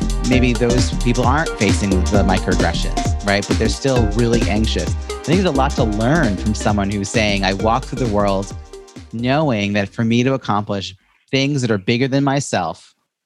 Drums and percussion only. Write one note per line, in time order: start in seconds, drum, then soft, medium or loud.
0.02 closed hi-hat medium
0.02 shekere soft
0.10 open hi-hat loud
0.24 closed hi-hat medium
0.24 shekere medium
0.32 kick loud
0.32 cross-stick soft
0.32 shekere medium
0.48 shekere soft
0.55 cross-stick medium
0.55 open hi-hat loud
0.70 closed hi-hat medium
0.70 shekere medium
0.78 kick loud
0.78 snare loud
0.78 shekere medium
0.93 closed hi-hat soft
0.93 shekere soft
1.01 open hi-hat loud
1.15 closed hi-hat medium
1.15 shekere medium
1.23 kick loud
1.23 shekere medium
1.38 shekere soft
1.46 open hi-hat loud
1.61 closed hi-hat medium
1.61 shekere medium
1.69 kick loud
1.69 snare loud
1.69 shekere medium
1.83 closed hi-hat medium
1.83 shekere soft
1.92 open hi-hat loud
2.06 closed hi-hat medium
2.06 shekere medium
2.14 kick loud
2.14 cross-stick soft
2.14 shekere medium
2.29 closed hi-hat soft
2.29 shekere soft
2.37 cross-stick medium
2.37 open hi-hat loud
2.52 closed hi-hat medium
2.52 shekere medium
2.59 kick loud
2.59 snare loud
2.59 shekere medium
2.74 closed hi-hat soft
2.74 shekere soft
2.82 open hi-hat loud
2.97 snare medium
2.97 closed hi-hat medium
2.97 shekere medium
3.05 kick loud
3.05 shekere medium
3.20 shekere soft
3.28 open hi-hat loud
3.42 closed hi-hat medium
3.42 shekere medium
3.50 kick loud
3.50 snare loud
3.50 shekere medium
3.65 closed hi-hat medium
3.65 shekere soft
3.73 open hi-hat loud
3.88 closed hi-hat medium
3.88 shekere medium
3.96 kick loud
3.96 cross-stick soft
3.96 shekere medium
4.11 shekere soft
4.19 cross-stick medium
4.19 open hi-hat loud
4.33 closed hi-hat medium
4.33 shekere medium
4.41 kick loud
4.41 snare loud
4.41 shekere medium
4.56 closed hi-hat soft
4.56 shekere soft
4.64 open hi-hat loud
4.79 closed hi-hat medium
4.79 shekere medium
4.87 kick loud
4.87 shekere medium
5.01 shekere soft
5.10 open hi-hat loud
5.24 closed hi-hat medium
5.24 shekere medium
5.32 kick loud
5.32 snare loud
5.32 shekere medium
5.46 closed hi-hat medium
5.46 shekere soft
5.55 open hi-hat loud
5.70 closed hi-hat medium
5.70 shekere medium
5.78 kick loud
5.78 cross-stick soft
5.78 shekere medium
5.92 closed hi-hat soft
5.92 shekere soft
6.01 cross-stick medium
6.01 open hi-hat loud
6.15 closed hi-hat medium
6.15 shekere medium
6.23 kick loud
6.23 snare loud
6.23 shekere medium
6.38 closed hi-hat soft
6.38 shekere soft
6.46 open hi-hat loud
6.61 snare medium
6.61 closed hi-hat medium
6.61 shekere medium
6.69 kick loud
6.69 shekere medium
6.84 shekere soft
6.92 open hi-hat loud
7.06 closed hi-hat medium
7.06 shekere medium
7.14 kick loud
7.14 snare loud
7.14 shekere medium
7.28 closed hi-hat medium
7.28 shekere soft
7.37 open hi-hat loud
7.51 closed hi-hat medium
7.51 shekere medium
7.59 kick loud
7.59 cross-stick soft
7.59 shekere medium
7.74 shekere soft
7.83 cross-stick medium
7.83 open hi-hat loud
7.97 closed hi-hat medium
7.97 shekere medium
8.05 kick loud
8.05 snare loud
8.05 shekere medium
8.20 closed hi-hat soft
8.20 shekere soft
8.28 open hi-hat loud
8.43 closed hi-hat medium
8.43 shekere medium
8.51 kick loud
8.51 shekere medium
8.65 shekere soft
8.73 open hi-hat loud
8.88 closed hi-hat medium
8.88 shekere medium
8.96 kick loud
8.96 snare loud
8.96 shekere medium
9.11 closed hi-hat medium
9.11 shekere soft
9.19 open hi-hat loud
9.33 closed hi-hat medium
9.33 shekere medium
9.41 kick loud
9.41 cross-stick soft
9.41 shekere medium
9.55 closed hi-hat soft
9.55 shekere soft
9.64 cross-stick medium
9.64 open hi-hat loud
9.79 closed hi-hat medium
9.79 shekere medium
9.87 kick loud
9.87 snare loud
10.02 closed hi-hat soft
10.02 shekere soft
10.10 open hi-hat loud
10.24 snare medium
10.24 closed hi-hat medium
10.24 shekere medium
10.32 kick loud
10.32 shekere medium
10.47 shekere soft
10.55 cross-stick medium
10.55 open hi-hat loud
10.70 closed hi-hat medium
10.70 shekere medium
10.78 kick loud
10.78 snare loud
10.78 shekere medium
10.92 closed hi-hat medium
10.92 shekere soft
11.01 open hi-hat loud
11.15 closed hi-hat medium
11.15 shekere medium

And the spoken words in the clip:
maybe those people aren't facing the microaggressions right but they're still really anxious i think there's a lot to learn from someone who's saying i walk through the world knowing that for me to accomplish things that are bigger than myself